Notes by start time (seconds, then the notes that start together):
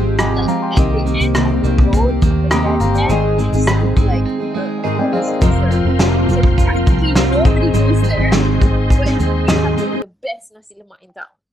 Already playing: G#1 F3 G#3 C4 G4 F5
0.18 F2 C3 F3 G#3 C4 G4 D#5 G#5, cross-stick, shaker
0.47 F3 G#3 C4 G4 F5 A#5, shaker
0.62 G5 C6
0.75 C2 C3 D#3 A#3 C4 G4 A#4, kick, shaker
0.79 D#5
1.05 D#3 A#3 C4 G4, shaker
1.20 C2 A#3 C4 G4, shaker
1.35 C3 D#3 A#3 C4 G4, cross-stick, shaker
1.50 A#3 C4 G4
1.63 C2 D#3 A#3 C4 G4, shaker
1.78 A#3 C4 G4, kick
1.93 C4, kick, shaker
2.07 A#3 C4 G4
2.22 D#2 D#3 A#3 C4 G4, kick, shaker
2.51 C3 D#3 A#3 C4 G4 A#5 D#6, cross-stick, shaker
2.65 A#3 C4 G4 G5 C6
2.80 G1 D#3 A#3 C4 G4 F5 A#5, shaker
2.95 D5 G5, shaker
3.07 G#1 G#2 D#3 G#3 C4 D#4 G#4, shaker
3.11 D#5
3.38 G#3 C4 D#4 G#4, shaker
3.53 G#1 G#3 C4 D#4 G#4, shaker
3.67 G#2 D#3 G#3 C4 D#4 G#4, cross-stick, shaker
3.82 G#3 C4 D#4 G#4
3.96 G#1 G#3 C4 D#4 G#4, kick, shaker
4.11 G#3 C4 D#4 G#4
4.26 C4
4.40 G#3 C4 D#4 G#4
4.55 G#3 C4 D#4 G#4
4.84 G#2 D#3 G#3 C4 D#4 G#4 A#4 D#5
4.98 G#3 C4 D#4 G#4 D5 G5
5.13 G#3 C4 D#4 G#4 C5 F5
5.28 A#4 D#5
5.40 F1 F2 C3 F3 C4 F4 A#4 C5 D#5 F5 C6, kick, shaker
5.50 F5
5.70 F3 C4 F4 A#4, shaker
5.85 F1 F3 C4 F4 A#4
5.99 F2 C3 F3 A#3 C4 F4 A#4, snare, shaker
6.29 F1 F3 C4 F4 A#4, shaker
6.43 kick
6.58 F4, kick, shaker
6.72 F3 C4 F4 A#4
6.87 C2 F3 C4 F4 A#4, kick, shaker
7.15 F2 C3 F3 C4 F4 A#4, snare, shaker
7.43 G#1 D#3 G#3 C4 D#4 G#4 D#5, kick, shaker
7.47 D#5
7.59 G#3 C4 D#4 G#4
7.73 G#1 G#2 D#3 G#3 C4 D#4 G#4, shaker
8.02 G#3 C4 D#4 G#4, shaker
8.18 G#1 G#3 C4 D#4 G#4
8.32 G#2 D#3 G#3 C4 D#4 G#4, snare, shaker
8.61 G#1 G#3 C4 D#4 G#4, kick, shaker
8.90 G#4, kick, shaker
9.05 G#3 C4 D#4 G#4, snare
9.19 D#2 G#3 C4 D#4 G#4, shaker
9.48 G#2 D#3 G#3 C4 D#4 G#4 D#5, snare, shaker
9.78 G#3 C4 D#4 G#4, shaker
9.92 G#3 C4 D#4 G#4